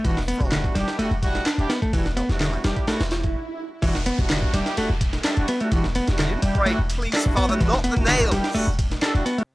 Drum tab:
RD |x-x-x-x-x-x-xxx-|x-x-x-x-xxx-----|x-x-x-x-x-x-xxx-|x-x-x-x-x-x-x-x-|
HH |xxxxxxxxxxxxxxxx|xxxxxxxxxxxx----|x-xxx-xxx-xxx-xx|x-xxx-xxx-xxx-xx|
CP |----x-------x---|----x-----------|----x-------x---|----x-------x---|
SD |-o--o-oo---oo-o-|-o-oo-o-ooo-----|-o--o-oo---oo---|-o-oo-------o---|
BD |o--o-o----o----o|o------o---o----|o--o-o----o-----|o------o-----oo-|

RD |x-x-x-x-x-x-xxx-|
HH |x-xxx-xxx-xxx-xx|
CP |----x-------x---|
SD |-o--o-oo---oo---|
BD |o--o-o----o-----|